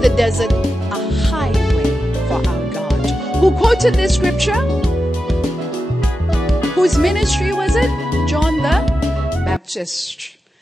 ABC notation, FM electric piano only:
X:1
M:4/4
L:1/16
Q:"Swing 16ths" 1/4=100
K:Bdor
V:1 name="FM electric piano"
[CFGAe]2 z [CFGAe]2 z [CFGAe]3 z [CFAeg]2 [=C_E=GAd]2 z [CEGA=c] | [B,DFGd]2 z [B,DFGc]2 z [B,DFGc]3 z [B,DFGd]4 z [B,DFGd] | [B,EFGd]2 z [B,EFGd]2 z [B,EFGd]3 z [B,EFGd]4 z [B,EFGd] | [B,CEGc]2 z [B,CEGc]2 z [B,CDEGc]3 z [B,CEG^de]4 z [B,CEGc] |]